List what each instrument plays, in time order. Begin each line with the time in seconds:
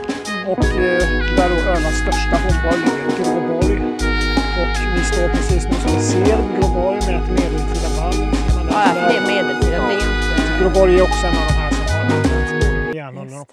Already playing: reed electric piano G#2 B3 D#4 F#4 G#4, violin section G#3 B3 F#4, music box G#4
0.09 snare
0.25 muted trumpet D#5, closed hi-hat
0.58 reed electric piano B3 D#4, violin section F#5
0.62 sub bass G#1, reed electric piano F#4, violin section G#4, music box G#4, muted trumpet C#5, kick, closed hi-hat
0.66 reed electric piano B4
0.71 muted trumpet D#5
0.78 muted trumpet C#5
0.99 sub bass G#1, closed hi-hat
1.21 muted trumpet B4
1.37 music box D#4, snare, closed hi-hat
1.58 closed hi-hat
1.75 muted trumpet G#4, open hi-hat
1.95 closed hi-hat
2.12 muted trumpet G#4, music box G#5, closed hi-hat
2.33 snare
2.49 sub bass B1, muted trumpet F#4, kick, closed hi-hat
2.71 snare
2.84 reed electric piano B3 D#4 F#4, music box G#4, snare, closed hi-hat
2.88 reed electric piano A#4
3.09 snare
3.20 reed electric piano B3 D#4
3.24 reed electric piano F#4 G#4, closed hi-hat
3.61 sub bass G#1, music box D#4, kick, closed hi-hat
3.99 sub bass G#1, muted trumpet A#4, closed hi-hat
4.21 closed hi-hat
4.37 music box G#5, snare, closed hi-hat
4.74 muted trumpet G#4, closed hi-hat
4.96 snare
5.12 music box G#4, closed hi-hat
5.34 snare
5.49 sub bass G#1, kick, closed hi-hat
5.71 snare
5.85 sub bass G#2, reed electric piano B3 D#4 F#4, music box D#4, closed hi-hat
5.89 reed electric piano A#4
6.09 snare
6.21 sub bass B1, reed electric piano B3 D#4, closed hi-hat
6.26 reed electric piano F#4 G#4, snare
6.62 sub bass G#1, music box G#5, violin section D#6, kick, closed hi-hat
6.99 sub bass G#1, closed hi-hat
7.37 music box G#4, snare, closed hi-hat
7.58 closed hi-hat
7.74 open hi-hat
7.95 closed hi-hat
8.11 music box D#4, closed hi-hat
8.33 snare
8.48 sub bass B1, kick, closed hi-hat
8.70 snare
8.85 reed electric piano B3 D#4 F#4, music box G#5, snare, closed hi-hat
8.89 reed electric piano A#4, muted trumpet F#5
9.08 snare
9.20 reed electric piano B3 D#4
9.25 reed electric piano F#4 G#4, closed hi-hat
9.61 sub bass G#1, music box G#4, muted trumpet B4, kick, closed hi-hat
10.00 sub bass G#1, closed hi-hat
10.22 closed hi-hat
10.36 music box D#4, snare, closed hi-hat
10.74 muted trumpet D#5, closed hi-hat
10.96 snare
11.11 music box G#5, closed hi-hat
11.33 snare
11.48 sub bass G#1, kick, closed hi-hat
11.71 snare
11.86 sub bass G#2, muted trumpet B4, music box D#5, closed hi-hat
12.03 reed electric piano D#3 B3
12.08 reed electric piano F#4 A#4, snare
12.24 sub bass B1, muted trumpet C#5, snare, closed hi-hat
12.61 sub bass G#1, music box G#4, violin section G#5, kick, closed hi-hat